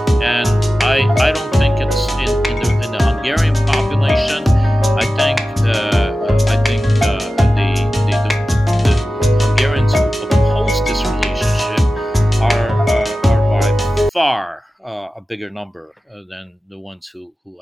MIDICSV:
0, 0, Header, 1, 7, 480
1, 0, Start_track
1, 0, Tempo, 731707
1, 46, Time_signature, 4, 2, 24, 8
1, 9244, End_track
2, 0, Start_track
2, 0, Title_t, "Celesta"
2, 0, Program_c, 0, 8
2, 0, Control_c, 0, 64, 127
2, 0, Note_on_c, 0, 75, 97
2, 0, Note_on_c, 0, 80, 98
2, 45, Note_on_c, 0, 68, 83
2, 160, Note_off_c, 0, 68, 0
2, 526, Note_on_c, 0, 68, 81
2, 640, Note_off_c, 0, 68, 0
2, 1008, Note_off_c, 0, 80, 0
2, 1008, Note_on_c, 0, 80, 91
2, 1076, Note_off_c, 0, 80, 0
2, 1488, Note_off_c, 0, 75, 0
2, 1488, Note_on_c, 0, 75, 104
2, 1601, Note_off_c, 0, 75, 0
2, 1969, Note_on_c, 0, 67, 82
2, 1974, Control_c, 0, 64, 0
2, 2081, Note_off_c, 0, 67, 0
2, 2099, Control_c, 0, 64, 127
2, 2447, Note_on_c, 0, 67, 78
2, 2561, Note_off_c, 0, 67, 0
2, 2928, Note_on_c, 0, 79, 94
2, 2996, Note_off_c, 0, 79, 0
2, 3408, Note_on_c, 0, 75, 103
2, 3521, Note_off_c, 0, 75, 0
2, 3883, Note_on_c, 0, 68, 80
2, 3894, Control_c, 0, 64, 0
2, 3995, Control_c, 0, 64, 127
2, 3999, Note_off_c, 0, 68, 0
2, 4362, Note_on_c, 0, 68, 79
2, 4478, Note_off_c, 0, 68, 0
2, 4845, Note_on_c, 0, 80, 91
2, 4914, Note_off_c, 0, 80, 0
2, 5326, Note_on_c, 0, 75, 105
2, 5440, Note_off_c, 0, 75, 0
2, 5803, Note_on_c, 0, 68, 84
2, 5813, Control_c, 0, 64, 0
2, 5918, Note_off_c, 0, 68, 0
2, 5928, Control_c, 0, 64, 127
2, 6287, Note_on_c, 0, 68, 84
2, 6401, Note_off_c, 0, 68, 0
2, 6764, Note_on_c, 0, 80, 102
2, 6834, Note_off_c, 0, 80, 0
2, 7244, Note_on_c, 0, 75, 97
2, 7359, Note_off_c, 0, 75, 0
2, 7726, Note_on_c, 0, 68, 78
2, 7840, Note_off_c, 0, 68, 0
2, 8209, Note_on_c, 0, 68, 86
2, 8322, Note_off_c, 0, 68, 0
2, 8684, Note_on_c, 0, 80, 103
2, 8753, Note_off_c, 0, 80, 0
2, 9168, Note_on_c, 0, 75, 105
2, 9244, Note_off_c, 0, 75, 0
2, 9244, End_track
3, 0, Start_track
3, 0, Title_t, "Felt piano"
3, 0, Program_c, 1, 0
3, 715, Note_on_c, 1, 77, 76
3, 758, Note_on_c, 1, 75, 104
3, 764, Note_off_c, 1, 77, 0
3, 995, Note_on_c, 1, 73, 111
3, 1010, Note_off_c, 1, 75, 0
3, 1224, Note_off_c, 1, 73, 0
3, 1235, Note_on_c, 1, 71, 96
3, 1290, Note_off_c, 1, 71, 0
3, 1478, Note_on_c, 1, 68, 74
3, 1817, Note_off_c, 1, 68, 0
3, 2678, Note_on_c, 1, 75, 108
3, 3136, Note_off_c, 1, 75, 0
3, 3158, Note_on_c, 1, 73, 91
3, 3213, Note_off_c, 1, 73, 0
3, 3398, Note_on_c, 1, 75, 94
3, 3737, Note_off_c, 1, 75, 0
3, 4074, Note_on_c, 1, 75, 67
3, 4122, Note_on_c, 1, 73, 92
3, 4123, Note_off_c, 1, 75, 0
3, 4598, Note_on_c, 1, 77, 105
3, 4619, Note_off_c, 1, 73, 0
3, 4825, Note_off_c, 1, 77, 0
3, 4839, Note_on_c, 1, 77, 102
3, 5536, Note_off_c, 1, 77, 0
3, 6037, Note_on_c, 1, 71, 89
3, 6516, Note_on_c, 1, 75, 103
3, 6536, Note_off_c, 1, 71, 0
3, 6571, Note_off_c, 1, 75, 0
3, 6755, Note_on_c, 1, 73, 109
3, 6998, Note_on_c, 1, 71, 87
3, 7008, Note_off_c, 1, 73, 0
3, 7456, Note_off_c, 1, 71, 0
3, 8389, Note_on_c, 1, 77, 71
3, 8441, Note_off_c, 1, 77, 0
3, 8444, Note_on_c, 1, 75, 105
3, 8679, Note_on_c, 1, 73, 106
3, 8692, Note_off_c, 1, 75, 0
3, 8917, Note_on_c, 1, 71, 92
3, 8930, Note_off_c, 1, 73, 0
3, 9145, Note_off_c, 1, 71, 0
3, 9159, Note_on_c, 1, 68, 85
3, 9244, Note_off_c, 1, 68, 0
3, 9244, End_track
4, 0, Start_track
4, 0, Title_t, "Harmonium"
4, 0, Program_c, 2, 20
4, 0, Note_on_c, 2, 56, 83
4, 0, Note_on_c, 2, 63, 70
4, 0, Note_on_c, 2, 71, 97
4, 48, Note_on_c, 2, 65, 75
4, 1942, Note_off_c, 2, 71, 0
4, 1944, Note_off_c, 2, 56, 0
4, 1948, Note_off_c, 2, 65, 0
4, 1965, Note_on_c, 2, 55, 83
4, 1967, Note_on_c, 2, 61, 78
4, 3863, Note_off_c, 2, 63, 0
4, 3866, Note_off_c, 2, 55, 0
4, 3888, Note_on_c, 2, 56, 77
4, 3890, Note_on_c, 2, 58, 75
4, 5780, Note_off_c, 2, 61, 0
4, 5788, Note_off_c, 2, 56, 0
4, 5789, Note_off_c, 2, 58, 0
4, 5806, Note_on_c, 2, 63, 74
4, 5808, Note_on_c, 2, 56, 87
4, 5808, Note_on_c, 2, 66, 70
4, 5808, Note_on_c, 2, 71, 87
4, 9244, Note_off_c, 2, 56, 0
4, 9244, Note_off_c, 2, 63, 0
4, 9244, Note_off_c, 2, 66, 0
4, 9244, Note_off_c, 2, 71, 0
4, 9244, End_track
5, 0, Start_track
5, 0, Title_t, "Kora"
5, 0, Program_c, 3, 46
5, 0, Note_on_c, 3, 54, 89
5, 0, Note_on_c, 3, 56, 93
5, 0, Note_on_c, 3, 59, 82
5, 0, Note_on_c, 3, 63, 68
5, 165, Note_off_c, 3, 63, 0
5, 168, Note_on_c, 3, 63, 78
5, 280, Note_off_c, 3, 54, 0
5, 288, Note_on_c, 3, 54, 76
5, 521, Note_off_c, 3, 56, 0
5, 529, Note_on_c, 3, 56, 101
5, 645, Note_off_c, 3, 59, 0
5, 648, Note_on_c, 3, 59, 77
5, 883, Note_off_c, 3, 63, 0
5, 886, Note_on_c, 3, 63, 73
5, 998, Note_off_c, 3, 54, 0
5, 1006, Note_on_c, 3, 54, 81
5, 1240, Note_off_c, 3, 56, 0
5, 1248, Note_on_c, 3, 56, 96
5, 1363, Note_off_c, 3, 59, 0
5, 1366, Note_on_c, 3, 59, 71
5, 1604, Note_off_c, 3, 63, 0
5, 1606, Note_on_c, 3, 63, 73
5, 1716, Note_off_c, 3, 54, 0
5, 1724, Note_on_c, 3, 54, 68
5, 1964, Note_on_c, 3, 58, 101
5, 1999, Note_off_c, 3, 54, 0
5, 1999, Note_off_c, 3, 56, 0
5, 2004, Note_off_c, 3, 59, 0
5, 2084, Note_on_c, 3, 61, 74
5, 2323, Note_off_c, 3, 63, 0
5, 2326, Note_on_c, 3, 63, 78
5, 2447, Note_on_c, 3, 55, 85
5, 2683, Note_off_c, 3, 58, 0
5, 2686, Note_on_c, 3, 58, 95
5, 2802, Note_off_c, 3, 61, 0
5, 2804, Note_on_c, 3, 61, 75
5, 3042, Note_off_c, 3, 63, 0
5, 3045, Note_on_c, 3, 63, 76
5, 3157, Note_off_c, 3, 55, 0
5, 3165, Note_on_c, 3, 55, 78
5, 3403, Note_off_c, 3, 58, 0
5, 3406, Note_on_c, 3, 58, 115
5, 3525, Note_off_c, 3, 61, 0
5, 3527, Note_on_c, 3, 61, 73
5, 3762, Note_off_c, 3, 63, 0
5, 3765, Note_on_c, 3, 63, 78
5, 3883, Note_on_c, 3, 53, 85
5, 3919, Note_off_c, 3, 55, 0
5, 4123, Note_on_c, 3, 56, 100
5, 4240, Note_off_c, 3, 58, 0
5, 4243, Note_on_c, 3, 58, 79
5, 4480, Note_off_c, 3, 61, 0
5, 4483, Note_on_c, 3, 61, 82
5, 4598, Note_off_c, 3, 53, 0
5, 4606, Note_on_c, 3, 53, 69
5, 4829, Note_off_c, 3, 63, 0
5, 4838, Note_off_c, 3, 56, 0
5, 4846, Note_on_c, 3, 56, 101
5, 4962, Note_off_c, 3, 58, 0
5, 4965, Note_on_c, 3, 58, 77
5, 5206, Note_on_c, 3, 70, 75
5, 5323, Note_off_c, 3, 58, 0
5, 5325, Note_on_c, 3, 58, 88
5, 5446, Note_on_c, 3, 68, 77
5, 5564, Note_off_c, 3, 61, 0
5, 5566, Note_on_c, 3, 61, 89
5, 5678, Note_off_c, 3, 53, 0
5, 5686, Note_on_c, 3, 53, 104
5, 5805, Note_on_c, 3, 54, 80
5, 5839, Note_off_c, 3, 53, 0
5, 5839, Note_off_c, 3, 56, 0
5, 6041, Note_off_c, 3, 70, 0
5, 6046, Note_on_c, 3, 56, 97
5, 6162, Note_on_c, 3, 59, 76
5, 6201, Note_off_c, 3, 58, 0
5, 6340, Note_off_c, 3, 68, 0
5, 6405, Note_on_c, 3, 63, 80
5, 6517, Note_off_c, 3, 54, 0
5, 6525, Note_on_c, 3, 54, 74
5, 6707, Note_off_c, 3, 61, 0
5, 6758, Note_off_c, 3, 56, 0
5, 6766, Note_on_c, 3, 56, 99
5, 6882, Note_off_c, 3, 59, 0
5, 6885, Note_on_c, 3, 59, 70
5, 7122, Note_off_c, 3, 63, 0
5, 7125, Note_on_c, 3, 63, 74
5, 7238, Note_off_c, 3, 54, 0
5, 7246, Note_on_c, 3, 54, 86
5, 7477, Note_off_c, 3, 56, 0
5, 7485, Note_on_c, 3, 56, 96
5, 7602, Note_off_c, 3, 59, 0
5, 7604, Note_on_c, 3, 59, 77
5, 7845, Note_off_c, 3, 63, 0
5, 7847, Note_on_c, 3, 63, 75
5, 7957, Note_off_c, 3, 54, 0
5, 7965, Note_on_c, 3, 54, 77
5, 8195, Note_off_c, 3, 56, 0
5, 8202, Note_on_c, 3, 56, 105
5, 8321, Note_off_c, 3, 59, 0
5, 8324, Note_on_c, 3, 59, 75
5, 8561, Note_off_c, 3, 63, 0
5, 8564, Note_on_c, 3, 63, 75
5, 8677, Note_off_c, 3, 54, 0
5, 8685, Note_on_c, 3, 54, 86
5, 8916, Note_off_c, 3, 56, 0
5, 8924, Note_on_c, 3, 56, 99
5, 9045, Note_off_c, 3, 59, 0
5, 9048, Note_on_c, 3, 59, 76
5, 9244, Note_off_c, 3, 54, 0
5, 9244, Note_off_c, 3, 56, 0
5, 9244, Note_off_c, 3, 59, 0
5, 9244, Note_off_c, 3, 63, 0
5, 9244, End_track
6, 0, Start_track
6, 0, Title_t, "Upright bass"
6, 0, Program_c, 4, 32
6, 290, Note_on_c, 4, 32, 93
6, 594, Note_off_c, 4, 32, 0
6, 648, Note_on_c, 4, 32, 95
6, 733, Note_off_c, 4, 32, 0
6, 1008, Note_on_c, 4, 32, 107
6, 1366, Note_off_c, 4, 32, 0
6, 1366, Note_on_c, 4, 30, 81
6, 1672, Note_off_c, 4, 30, 0
6, 1727, Note_on_c, 4, 32, 92
6, 1813, Note_off_c, 4, 32, 0
6, 2207, Note_on_c, 4, 32, 98
6, 2512, Note_off_c, 4, 32, 0
6, 2567, Note_on_c, 4, 32, 98
6, 2652, Note_off_c, 4, 32, 0
6, 2927, Note_on_c, 4, 32, 106
6, 3232, Note_off_c, 4, 32, 0
6, 3290, Note_on_c, 4, 32, 75
6, 3594, Note_off_c, 4, 32, 0
6, 3648, Note_on_c, 4, 32, 96
6, 3733, Note_off_c, 4, 32, 0
6, 4128, Note_on_c, 4, 32, 98
6, 4433, Note_off_c, 4, 32, 0
6, 4489, Note_on_c, 4, 32, 100
6, 4574, Note_off_c, 4, 32, 0
6, 4847, Note_on_c, 4, 32, 110
6, 5152, Note_off_c, 4, 32, 0
6, 5207, Note_on_c, 4, 32, 78
6, 5512, Note_off_c, 4, 32, 0
6, 5567, Note_on_c, 4, 32, 88
6, 5872, Note_off_c, 4, 32, 0
6, 6045, Note_on_c, 4, 32, 100
6, 6351, Note_off_c, 4, 32, 0
6, 6403, Note_on_c, 4, 32, 96
6, 6491, Note_off_c, 4, 32, 0
6, 6767, Note_on_c, 4, 32, 104
6, 7127, Note_off_c, 4, 32, 0
6, 7127, Note_on_c, 4, 30, 81
6, 7432, Note_off_c, 4, 30, 0
6, 7487, Note_on_c, 4, 32, 93
6, 7573, Note_off_c, 4, 32, 0
6, 7967, Note_on_c, 4, 32, 93
6, 8272, Note_off_c, 4, 32, 0
6, 8327, Note_on_c, 4, 32, 94
6, 8413, Note_off_c, 4, 32, 0
6, 8685, Note_on_c, 4, 32, 101
6, 9046, Note_off_c, 4, 32, 0
6, 9046, Note_on_c, 4, 30, 80
6, 9244, Note_off_c, 4, 30, 0
6, 9244, End_track
7, 0, Start_track
7, 0, Title_t, "Drums"
7, 48, Note_on_c, 9, 36, 117
7, 48, Note_on_c, 9, 46, 45
7, 54, Note_on_c, 9, 82, 32
7, 113, Note_off_c, 9, 46, 0
7, 114, Note_off_c, 9, 36, 0
7, 119, Note_off_c, 9, 82, 0
7, 294, Note_on_c, 9, 82, 77
7, 360, Note_off_c, 9, 82, 0
7, 408, Note_on_c, 9, 46, 57
7, 414, Note_on_c, 9, 82, 48
7, 474, Note_off_c, 9, 46, 0
7, 480, Note_off_c, 9, 82, 0
7, 529, Note_on_c, 9, 26, 77
7, 529, Note_on_c, 9, 46, 45
7, 535, Note_on_c, 9, 82, 35
7, 594, Note_off_c, 9, 26, 0
7, 594, Note_off_c, 9, 46, 0
7, 601, Note_off_c, 9, 82, 0
7, 766, Note_on_c, 9, 75, 59
7, 767, Note_on_c, 9, 36, 67
7, 772, Note_on_c, 9, 82, 75
7, 831, Note_off_c, 9, 75, 0
7, 833, Note_off_c, 9, 36, 0
7, 837, Note_off_c, 9, 82, 0
7, 888, Note_on_c, 9, 46, 57
7, 894, Note_on_c, 9, 82, 42
7, 953, Note_off_c, 9, 46, 0
7, 959, Note_off_c, 9, 82, 0
7, 1006, Note_on_c, 9, 46, 44
7, 1007, Note_on_c, 9, 36, 118
7, 1012, Note_on_c, 9, 82, 36
7, 1071, Note_off_c, 9, 46, 0
7, 1073, Note_off_c, 9, 36, 0
7, 1077, Note_off_c, 9, 82, 0
7, 1254, Note_on_c, 9, 82, 85
7, 1320, Note_off_c, 9, 82, 0
7, 1368, Note_on_c, 9, 46, 60
7, 1374, Note_on_c, 9, 82, 43
7, 1433, Note_off_c, 9, 46, 0
7, 1439, Note_off_c, 9, 82, 0
7, 1488, Note_on_c, 9, 46, 46
7, 1494, Note_on_c, 9, 82, 37
7, 1553, Note_off_c, 9, 46, 0
7, 1559, Note_off_c, 9, 82, 0
7, 1605, Note_on_c, 9, 26, 80
7, 1605, Note_on_c, 9, 75, 69
7, 1671, Note_off_c, 9, 26, 0
7, 1671, Note_off_c, 9, 75, 0
7, 1686, Note_on_c, 9, 75, 56
7, 1726, Note_on_c, 9, 36, 59
7, 1732, Note_on_c, 9, 82, 80
7, 1751, Note_off_c, 9, 75, 0
7, 1767, Note_on_c, 9, 75, 48
7, 1792, Note_off_c, 9, 36, 0
7, 1798, Note_off_c, 9, 82, 0
7, 1833, Note_off_c, 9, 75, 0
7, 1853, Note_on_c, 9, 82, 45
7, 1919, Note_off_c, 9, 82, 0
7, 1966, Note_on_c, 9, 36, 121
7, 1968, Note_on_c, 9, 46, 43
7, 1974, Note_on_c, 9, 82, 34
7, 2031, Note_off_c, 9, 36, 0
7, 2033, Note_off_c, 9, 46, 0
7, 2039, Note_off_c, 9, 82, 0
7, 2214, Note_on_c, 9, 82, 75
7, 2279, Note_off_c, 9, 82, 0
7, 2327, Note_on_c, 9, 46, 23
7, 2333, Note_on_c, 9, 82, 47
7, 2393, Note_off_c, 9, 46, 0
7, 2399, Note_off_c, 9, 82, 0
7, 2409, Note_on_c, 9, 46, 34
7, 2448, Note_off_c, 9, 46, 0
7, 2448, Note_on_c, 9, 26, 80
7, 2448, Note_on_c, 9, 46, 42
7, 2454, Note_on_c, 9, 82, 36
7, 2489, Note_off_c, 9, 46, 0
7, 2489, Note_on_c, 9, 46, 42
7, 2514, Note_off_c, 9, 26, 0
7, 2520, Note_off_c, 9, 82, 0
7, 2554, Note_off_c, 9, 46, 0
7, 2686, Note_on_c, 9, 36, 66
7, 2689, Note_on_c, 9, 75, 57
7, 2751, Note_off_c, 9, 36, 0
7, 2755, Note_off_c, 9, 75, 0
7, 2809, Note_on_c, 9, 46, 58
7, 2815, Note_on_c, 9, 82, 48
7, 2874, Note_off_c, 9, 46, 0
7, 2880, Note_off_c, 9, 82, 0
7, 2926, Note_on_c, 9, 36, 124
7, 2934, Note_on_c, 9, 82, 38
7, 2992, Note_off_c, 9, 36, 0
7, 3000, Note_off_c, 9, 82, 0
7, 3173, Note_on_c, 9, 82, 83
7, 3239, Note_off_c, 9, 82, 0
7, 3288, Note_on_c, 9, 46, 55
7, 3288, Note_on_c, 9, 75, 74
7, 3294, Note_on_c, 9, 82, 48
7, 3353, Note_off_c, 9, 46, 0
7, 3353, Note_off_c, 9, 75, 0
7, 3359, Note_off_c, 9, 82, 0
7, 3407, Note_on_c, 9, 46, 42
7, 3413, Note_on_c, 9, 82, 34
7, 3473, Note_off_c, 9, 46, 0
7, 3479, Note_off_c, 9, 82, 0
7, 3526, Note_on_c, 9, 26, 80
7, 3591, Note_off_c, 9, 26, 0
7, 3651, Note_on_c, 9, 82, 86
7, 3717, Note_off_c, 9, 82, 0
7, 3765, Note_on_c, 9, 46, 50
7, 3771, Note_on_c, 9, 82, 49
7, 3830, Note_off_c, 9, 46, 0
7, 3836, Note_off_c, 9, 82, 0
7, 3884, Note_on_c, 9, 46, 45
7, 3886, Note_on_c, 9, 36, 114
7, 3890, Note_on_c, 9, 82, 36
7, 3950, Note_off_c, 9, 46, 0
7, 3951, Note_off_c, 9, 36, 0
7, 3956, Note_off_c, 9, 82, 0
7, 4191, Note_on_c, 9, 82, 70
7, 4244, Note_on_c, 9, 46, 50
7, 4250, Note_off_c, 9, 82, 0
7, 4250, Note_on_c, 9, 82, 46
7, 4310, Note_off_c, 9, 46, 0
7, 4316, Note_off_c, 9, 82, 0
7, 4366, Note_on_c, 9, 26, 84
7, 4366, Note_on_c, 9, 46, 20
7, 4372, Note_on_c, 9, 82, 36
7, 4406, Note_off_c, 9, 46, 0
7, 4406, Note_on_c, 9, 46, 24
7, 4432, Note_off_c, 9, 26, 0
7, 4438, Note_off_c, 9, 82, 0
7, 4446, Note_off_c, 9, 46, 0
7, 4446, Note_on_c, 9, 46, 26
7, 4485, Note_off_c, 9, 46, 0
7, 4485, Note_on_c, 9, 46, 29
7, 4524, Note_off_c, 9, 46, 0
7, 4524, Note_on_c, 9, 46, 32
7, 4563, Note_off_c, 9, 46, 0
7, 4563, Note_on_c, 9, 46, 35
7, 4601, Note_on_c, 9, 75, 60
7, 4606, Note_on_c, 9, 36, 63
7, 4607, Note_on_c, 9, 82, 80
7, 4628, Note_off_c, 9, 46, 0
7, 4667, Note_off_c, 9, 75, 0
7, 4672, Note_off_c, 9, 36, 0
7, 4673, Note_off_c, 9, 82, 0
7, 4723, Note_on_c, 9, 46, 54
7, 4729, Note_on_c, 9, 82, 43
7, 4788, Note_off_c, 9, 46, 0
7, 4794, Note_off_c, 9, 82, 0
7, 4843, Note_on_c, 9, 46, 43
7, 4846, Note_on_c, 9, 36, 127
7, 4849, Note_on_c, 9, 82, 33
7, 4909, Note_off_c, 9, 46, 0
7, 4912, Note_off_c, 9, 36, 0
7, 4915, Note_off_c, 9, 82, 0
7, 5088, Note_on_c, 9, 82, 84
7, 5154, Note_off_c, 9, 82, 0
7, 5204, Note_on_c, 9, 46, 55
7, 5210, Note_on_c, 9, 82, 43
7, 5270, Note_off_c, 9, 46, 0
7, 5276, Note_off_c, 9, 82, 0
7, 5326, Note_on_c, 9, 46, 44
7, 5392, Note_off_c, 9, 46, 0
7, 5446, Note_on_c, 9, 26, 71
7, 5446, Note_on_c, 9, 75, 74
7, 5452, Note_on_c, 9, 82, 33
7, 5511, Note_off_c, 9, 26, 0
7, 5511, Note_off_c, 9, 75, 0
7, 5517, Note_off_c, 9, 82, 0
7, 5566, Note_on_c, 9, 36, 66
7, 5572, Note_on_c, 9, 82, 79
7, 5632, Note_off_c, 9, 36, 0
7, 5638, Note_off_c, 9, 82, 0
7, 5686, Note_on_c, 9, 46, 24
7, 5692, Note_on_c, 9, 82, 45
7, 5728, Note_off_c, 9, 46, 0
7, 5728, Note_on_c, 9, 46, 30
7, 5758, Note_off_c, 9, 82, 0
7, 5767, Note_off_c, 9, 46, 0
7, 5767, Note_on_c, 9, 46, 34
7, 5806, Note_off_c, 9, 46, 0
7, 5806, Note_on_c, 9, 36, 121
7, 5806, Note_on_c, 9, 46, 43
7, 5812, Note_on_c, 9, 82, 30
7, 5847, Note_off_c, 9, 46, 0
7, 5847, Note_on_c, 9, 46, 44
7, 5872, Note_off_c, 9, 36, 0
7, 5878, Note_off_c, 9, 82, 0
7, 5887, Note_off_c, 9, 46, 0
7, 5887, Note_on_c, 9, 46, 42
7, 5952, Note_off_c, 9, 46, 0
7, 6054, Note_on_c, 9, 82, 76
7, 6119, Note_off_c, 9, 82, 0
7, 6167, Note_on_c, 9, 46, 56
7, 6173, Note_on_c, 9, 82, 40
7, 6232, Note_off_c, 9, 46, 0
7, 6238, Note_off_c, 9, 82, 0
7, 6285, Note_on_c, 9, 26, 76
7, 6285, Note_on_c, 9, 46, 45
7, 6291, Note_on_c, 9, 82, 37
7, 6350, Note_off_c, 9, 26, 0
7, 6350, Note_off_c, 9, 46, 0
7, 6356, Note_off_c, 9, 82, 0
7, 6526, Note_on_c, 9, 36, 69
7, 6526, Note_on_c, 9, 75, 59
7, 6532, Note_on_c, 9, 82, 80
7, 6591, Note_off_c, 9, 36, 0
7, 6591, Note_off_c, 9, 75, 0
7, 6597, Note_off_c, 9, 82, 0
7, 6645, Note_on_c, 9, 46, 55
7, 6651, Note_on_c, 9, 82, 43
7, 6710, Note_off_c, 9, 46, 0
7, 6716, Note_off_c, 9, 82, 0
7, 6766, Note_on_c, 9, 36, 123
7, 6766, Note_on_c, 9, 46, 44
7, 6772, Note_on_c, 9, 82, 34
7, 6831, Note_off_c, 9, 36, 0
7, 6831, Note_off_c, 9, 46, 0
7, 6837, Note_off_c, 9, 82, 0
7, 7006, Note_on_c, 9, 75, 84
7, 7013, Note_on_c, 9, 82, 80
7, 7072, Note_off_c, 9, 75, 0
7, 7078, Note_off_c, 9, 82, 0
7, 7126, Note_on_c, 9, 75, 83
7, 7132, Note_on_c, 9, 82, 48
7, 7192, Note_off_c, 9, 75, 0
7, 7198, Note_off_c, 9, 82, 0
7, 7246, Note_on_c, 9, 46, 41
7, 7252, Note_on_c, 9, 82, 34
7, 7312, Note_off_c, 9, 46, 0
7, 7318, Note_off_c, 9, 82, 0
7, 7366, Note_on_c, 9, 26, 71
7, 7431, Note_off_c, 9, 26, 0
7, 7492, Note_on_c, 9, 82, 73
7, 7505, Note_off_c, 9, 82, 0
7, 7505, Note_on_c, 9, 82, 62
7, 7522, Note_off_c, 9, 82, 0
7, 7522, Note_on_c, 9, 82, 48
7, 7536, Note_off_c, 9, 82, 0
7, 7536, Note_on_c, 9, 82, 44
7, 7551, Note_off_c, 9, 82, 0
7, 7551, Note_on_c, 9, 82, 34
7, 7567, Note_off_c, 9, 82, 0
7, 7567, Note_on_c, 9, 82, 27
7, 7582, Note_off_c, 9, 82, 0
7, 7582, Note_on_c, 9, 82, 24
7, 7597, Note_off_c, 9, 82, 0
7, 7597, Note_on_c, 9, 82, 20
7, 7604, Note_on_c, 9, 46, 55
7, 7610, Note_off_c, 9, 82, 0
7, 7610, Note_on_c, 9, 82, 45
7, 7670, Note_off_c, 9, 46, 0
7, 7676, Note_off_c, 9, 82, 0
7, 7725, Note_on_c, 9, 36, 115
7, 7725, Note_on_c, 9, 46, 46
7, 7731, Note_on_c, 9, 82, 31
7, 7790, Note_off_c, 9, 36, 0
7, 7791, Note_off_c, 9, 46, 0
7, 7797, Note_off_c, 9, 82, 0
7, 7970, Note_on_c, 9, 82, 70
7, 8036, Note_off_c, 9, 82, 0
7, 8083, Note_on_c, 9, 46, 57
7, 8089, Note_on_c, 9, 82, 41
7, 8148, Note_off_c, 9, 46, 0
7, 8154, Note_off_c, 9, 82, 0
7, 8202, Note_on_c, 9, 26, 82
7, 8202, Note_on_c, 9, 46, 48
7, 8208, Note_on_c, 9, 82, 34
7, 8268, Note_off_c, 9, 26, 0
7, 8268, Note_off_c, 9, 46, 0
7, 8274, Note_off_c, 9, 82, 0
7, 8444, Note_on_c, 9, 36, 64
7, 8444, Note_on_c, 9, 75, 59
7, 8450, Note_on_c, 9, 82, 77
7, 8472, Note_off_c, 9, 75, 0
7, 8472, Note_on_c, 9, 75, 51
7, 8505, Note_off_c, 9, 75, 0
7, 8505, Note_on_c, 9, 75, 41
7, 8510, Note_off_c, 9, 36, 0
7, 8515, Note_off_c, 9, 82, 0
7, 8534, Note_off_c, 9, 75, 0
7, 8534, Note_on_c, 9, 75, 34
7, 8564, Note_on_c, 9, 46, 58
7, 8570, Note_on_c, 9, 82, 43
7, 8600, Note_off_c, 9, 75, 0
7, 8630, Note_off_c, 9, 46, 0
7, 8636, Note_off_c, 9, 82, 0
7, 8685, Note_on_c, 9, 36, 109
7, 8686, Note_on_c, 9, 46, 44
7, 8692, Note_on_c, 9, 82, 31
7, 8750, Note_off_c, 9, 36, 0
7, 8751, Note_off_c, 9, 46, 0
7, 8757, Note_off_c, 9, 82, 0
7, 8932, Note_on_c, 9, 82, 72
7, 8998, Note_off_c, 9, 82, 0
7, 9045, Note_on_c, 9, 46, 57
7, 9051, Note_on_c, 9, 82, 41
7, 9111, Note_off_c, 9, 46, 0
7, 9117, Note_off_c, 9, 82, 0
7, 9165, Note_on_c, 9, 46, 48
7, 9171, Note_on_c, 9, 82, 32
7, 9230, Note_off_c, 9, 46, 0
7, 9236, Note_off_c, 9, 82, 0
7, 9244, End_track
0, 0, End_of_file